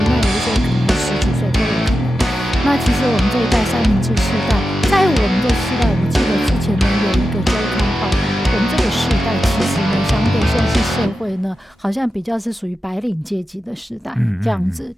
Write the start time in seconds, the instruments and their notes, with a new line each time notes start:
Already playing: picked electric bass D2, distorted electric guitar D3 A3 D4
0.06 floor tom
0.22 picked electric bass E1, distorted electric guitar E2 B2 E3, kick, crash
0.56 picked electric bass E1, distorted electric guitar E2 B2, kick
0.88 picked electric bass D2, distorted electric guitar D3 A3 D4, kick, snare, crash
1.21 picked electric bass E1, distorted electric guitar E2 B2, kick
1.54 picked electric bass A1, distorted electric guitar A2 E3 A3, kick, crash
1.87 picked electric bass E1, distorted electric guitar E2 B2, kick
2.20 picked electric bass B1, distorted electric guitar B2 F#3 B3, kick, snare, crash
2.53 picked electric bass E1, distorted electric guitar E2 B2 E3, kick
2.86 picked electric bass G1, distorted electric guitar G2 D3 G3, kick, crash
3.19 picked electric bass B1, distorted electric guitar B2 F#3 B3, kick
3.52 picked electric bass E1, distorted electric guitar E2 B2 E3, kick, snare, crash
3.84 picked electric bass E1, distorted electric guitar E2 B2, kick
4.17 picked electric bass F#1, distorted electric guitar F#2 C#3 F#3, kick, crash
4.50 picked electric bass G1, distorted electric guitar G2 D3 G3, kick
4.83 kick, snare, crash
5.16 picked electric bass B1, distorted electric guitar B2 F#3 B3, kick
5.49 picked electric bass E1, distorted electric guitar E2 B2 E3, kick, crash
5.82 picked electric bass E1, distorted electric guitar E2 B2, kick
6.15 picked electric bass D2, distorted electric guitar D3 A3 D4, kick, snare, crash
6.48 picked electric bass E1, distorted electric guitar E2 B2, kick
6.81 picked electric bass A1, distorted electric guitar A2 E3 A3, kick, crash
7.13 picked electric bass E1, distorted electric guitar E2 B2, kick
7.46 picked electric bass B1, distorted electric guitar B2 F#3 B3, kick, snare, crash
7.79 picked electric bass E1, distorted electric guitar E2 B2 E3, kick
8.12 picked electric bass G1, distorted electric guitar G2 D3 G3, kick, crash
8.45 picked electric bass B1, distorted electric guitar B2 F#3 B3, kick
8.78 picked electric bass E1, distorted electric guitar E2 B2 E3, kick, snare, crash
9.10 picked electric bass F#1, distorted electric guitar F#2 C#3 F#3, kick
9.43 kick, snare
9.60 snare
9.75 picked electric bass G1, distorted electric guitar G2 D3 G3, high tom
9.93 high tom
10.09 kick, mid tom
10.26 mid tom
10.41 picked electric bass A1, distorted electric guitar A2 E3 A3, floor tom
10.59 floor tom
10.74 picked electric bass E1, distorted electric guitar E2 B2 E3, kick, snare, china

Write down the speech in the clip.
那有一些可能还十几岁都有可能。那其实我们这一代三明治。识世代，在我们这世代，我记得之前呢有一个周刊报道，我们这个世代其实呢，相对现在是社会呢，好像比较是属于白领阶级的时代，这样子。